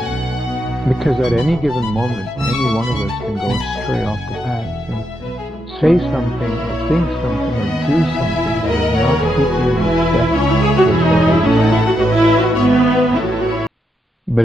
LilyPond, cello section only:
\new Staff \with { instrumentName = "Cello section" } { \clef bass \time 2/4 \key e \major \tempo 4 = 106 b,4 b,4 | e,4 gis,4 | cis4 cis4 | b,4 fis,4 |
e,4 b,4 | \key e \lydian b,4 ais,4 | b,4 dis,4 | e,4 dis,4 |
e,2 | \key cis \minor cis,4 e,4 | a,4 a,4 | gis,4 a,4 | }